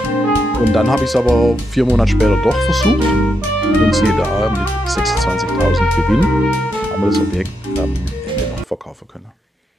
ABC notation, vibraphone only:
X:1
M:4/4
L:1/8
Q:"Swing" 1/4=194
K:Bb
V:1 name="Vibraphone"
[_A,CDBg]4- [A,CDBg] z3 | [F,A,CDF] z4 [G,^A,=B,^DF] z2 | z2 [G,B,CEG]3 z2 [G,A,DEF]- | [G,A,DEF]2 z6 |
z3 [_A,B,CDG] z4 | [G,B,CEG] z4 [G,A,DEF] z2 | z [_A,CDG] z2 B c d [G,C_DFe] |]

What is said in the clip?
Und dann habe ich es aber vier Monate später doch versucht. Und siehe da, mit 26.000 Gewinn haben wir das Objekt am Ende noch verkaufen können.